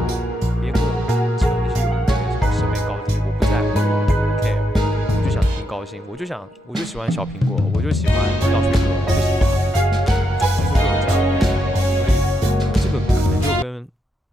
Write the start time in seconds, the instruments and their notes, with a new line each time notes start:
Already playing: picked electric bass A#1, grand piano A#2 F#4 G#4 A#4
0.09 closed hi-hat
0.41 picked electric bass A#1, closed hi-hat
0.74 picked electric bass A#1, grand piano F#4 G#4 A#4, kick, snare, closed hi-hat
1.08 picked electric bass A#2, grand piano F#4 G#4 A#4, closed hi-hat
1.41 picked electric bass A#1, grand piano F#4 G#4 A#4, kick, closed hi-hat
1.75 picked electric bass A#1, grand piano F5, closed hi-hat
1.92 grand piano F#5
2.08 picked electric bass A#1, grand piano F#4 G#4 C#5 G#5, kick, snare, closed hi-hat
2.41 picked electric bass G#1, grand piano D#4 G#4 B4 A#5, kick, closed hi-hat, floor tom
2.58 floor tom
2.75 closed hi-hat
3.08 picked electric bass G#1, closed hi-hat
3.42 picked electric bass G#1, grand piano D#4 G#4 C#5, kick, snare, closed hi-hat
3.75 picked electric bass G#2, grand piano D#4 G#4 B4, closed hi-hat
4.08 picked electric bass G#1, grand piano D#4 G#4 B4, kick, closed hi-hat
4.42 picked electric bass G#1, closed hi-hat
4.75 picked electric bass G#1, grand piano D#4 G#4 A#4, kick, snare, closed hi-hat
5.09 picked electric bass G#1, closed hi-hat, floor tom
5.25 floor tom
5.42 kick, crash
6.75 snare
7.08 high tom
7.41 mid tom
7.58 mid tom
7.75 floor tom
7.91 floor tom
8.07 picked electric bass F#1, grand piano A#2 G#3 F#4, violin section D#4 D#5, kick, crash
8.40 picked electric bass F#1, violin section C#4 C#5, grand piano F4 C#5, hi-hat pedal, open hi-hat
8.74 picked electric bass F#1, kick, snare, clap, hi-hat pedal, open hi-hat
9.07 picked electric bass F#1, violin section C#4 C#5, grand piano F#4 D#5, floor tom, hi-hat pedal, open hi-hat
9.41 picked electric bass F#1, grand piano F#4 C#5, kick, hi-hat pedal, open hi-hat
9.74 picked electric bass F#1, grand piano G#4 F5, hi-hat pedal, open hi-hat
9.92 snare
10.07 picked electric bass F#1, grand piano A#4 F#5, kick, snare, clap, hi-hat pedal, open hi-hat
10.41 picked electric bass F#1, grand piano B4 G#5, hi-hat pedal, open hi-hat
10.59 floor tom
10.75 picked electric bass F#1, grand piano G#3 A#3 F#4 G#4 F5, violin section D#4 D#5, kick, hi-hat pedal, open hi-hat
11.07 picked electric bass F#1, violin section C#4 C#5, grand piano F#4 D#5, hi-hat pedal, open hi-hat
11.40 picked electric bass F#1, grand piano F#4 C#5, kick, snare, clap, hi-hat pedal, open hi-hat
11.75 picked electric bass F#1, violin section C#4 C#5, hi-hat pedal, open hi-hat
12.07 picked electric bass F#1, grand piano F#4 C#5, kick, hi-hat pedal, open hi-hat
12.41 picked electric bass F#1, grand piano G#3 A#3 F#4, hi-hat pedal, open hi-hat
12.59 snare
12.75 picked electric bass F#1, kick, snare, clap, hi-hat pedal, open hi-hat
13.08 picked electric bass F#1, grand piano F#3 A#3 D#4, kick, hi-hat pedal, open hi-hat
13.26 floor tom
13.42 violin section F4 F5, hi-hat pedal, open hi-hat